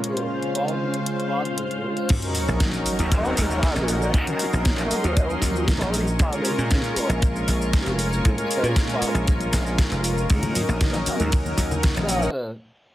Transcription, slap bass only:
X:1
M:4/4
L:1/16
Q:1/4=117
K:Ebdor
V:1 name="Slap bass" clef=bass
z16 | E,, z2 B,,,3 z E,,3 E,,3 B,,,3 | E,, z2 B,,,3 z E,,3 E,,3 B,,,3 | B,,, z2 B,,3 z B,,,3 B,,,3 F,,,3 |
B,,, z2 B,,3 z B,,,3 B,,,3 F,,,3 | E,, z2 B,,,3 z E,,3 E,,3 B,,,3 |]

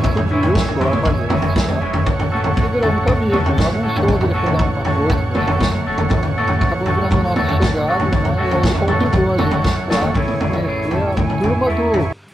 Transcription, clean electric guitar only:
X:1
M:4/4
L:1/8
Q:1/4=118
K:F#m
V:1 name="Clean electric guitar"
[E,G,CE] [E,G,CE] z [E,G,CE] z [E,G,CE] z [E,G,CE] | z [A,CFA] z [A,CFA] z [A,CFA] z [A,CFA] | z [A,CFA] z [A,CFA] z [A,CFA] z [A,CFA] | z [A,CFA] z [A,CFA] z [A,CFA] z [A,CFA] |
z [A,CFA] z [A,CFA] z [A,CFA] z [A,CFA] | [A,CEG] [CEG] [A,CEG]3 [CEG] [A,CEG] [CEG] |]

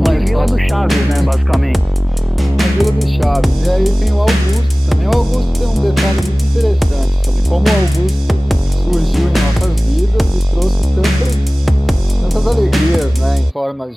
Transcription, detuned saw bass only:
X:1
M:4/4
L:1/16
Q:"Swing 16ths" 1/4=142
K:F#m
V:1 name="Detuned saw bass" clef=bass
F,,,6 C,,8- C,,2 | F,,,3 E,,,3 C,,4 C,,4 F,,,2 | F,,,6 C,,8- C,,2 | F,,,3 E,,,3 C,,8- C,,2 |
F,,,6 C,,8- C,,2 | F,,,3 E,,,3 C,,2 A,,,8 | F,,,6 C,,8- C,,2 | F,,,3 E,,,3 C,,8- C,,2 |]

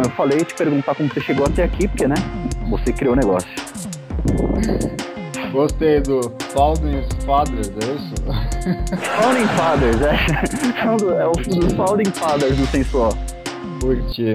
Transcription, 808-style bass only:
X:1
M:4/4
L:1/16
Q:"Swing 16ths" 1/4=170
K:Cphr
V:1 name="808-style bass" clef=bass
z16 | F,,, z8 z3 F,,,4 | F,,, z2 F,,, z12 | F,,, z2 F,,, z12 |
F,,, z2 F,,, z6 C,,4 F,,, z | F,,, z8 z3 F,,,4 | F,,, z2 F,,, z12 | F,,, z2 F,,, z12 |
F,,, z2 F,,, z8 z B,,,3 | F,,, z8 z3 F,,,4 |]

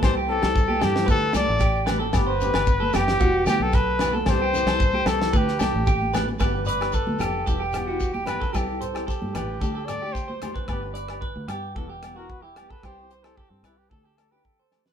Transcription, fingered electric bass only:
X:1
M:4/4
L:1/16
Q:1/4=112
K:G
V:1 name="Fingered electric bass" clef=bass
C,,3 C,,3 G,,2 D,,2 C,, A,,,4- A,,, | G,,,3 G,,,3 F,,,2 E,,,2 D,, B,,,4- B,,, | C,,3 C,,3 C,,2 D,,2 C,, A,,,4- A,,, | G,,,4- G,,, D,, =F,,,2 E,,,8 |
C,,4- C,, G,, A,,,2 D,,8 | G,,,4- G,,, D,, G,,2 E,,,8 | C,,4- C,, G,, C,,2 D,,8 |]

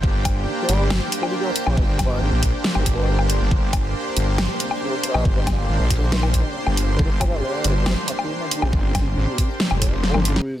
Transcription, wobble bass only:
X:1
M:4/4
L:1/16
Q:1/4=138
K:Gm
V:1 name="Wobble bass" clef=bass
G,,,4 z2 G,,,3 z6 B,,, | G,,,4 _A,,, B,,,2 z2 G,,,6 G,,, | G,,,4 z2 G,,,3 z6 B,,, | G,,,4 _A,,, B,,,6 z2 G,,,3 |
G,,,4 z2 G,,,3 z6 B,,, | G,,,4 _A,,, z4 F,,,4 G,,,3 |]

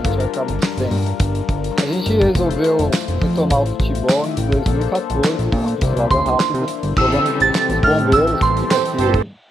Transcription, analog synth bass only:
X:1
M:4/4
L:1/16
Q:1/4=104
K:Aphr
V:1 name="Analog synth bass" clef=bass
G,,,2 z G,,, z G,,, G,,2 G,,,2 G,,,2 z2 G,,,2 | F,,,2 z F,,, z F,,, F,,2 A,,,2 A,,,2 z2 A,,,2 | B,,,2 z B,,, z B,,, B,,2 C,, C,, D,, C,, z C, z G,,, | A,,,2 z A,,, z A,,, A,,2 A,,,2 A,,,2 z2 G,,,2 |]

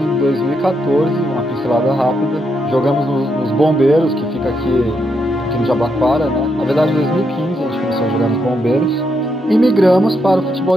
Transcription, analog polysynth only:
X:1
M:4/4
L:1/8
Q:1/4=112
K:Db
V:1 name="Analog polysynth"
F3 F3 E2- | E F3 E4 | F3 F3 E2- | E C3 D4 |
E3 E3 D2 |]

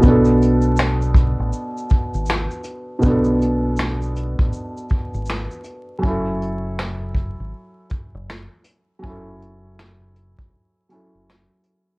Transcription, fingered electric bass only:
X:1
M:4/4
L:1/16
Q:"Swing 16ths" 1/4=80
K:Bdor
V:1 name="Fingered electric bass" clef=bass
B,,,6- B,,, A,,, z3 G,,,2 z3 | B,,,6- B,,, A,,, z3 G,,,2 z3 | F,,,6- F,,, G,,, z3 F,,,2 z3 | F,,,6- F,,, G,,, z3 F,,,2 z3 |]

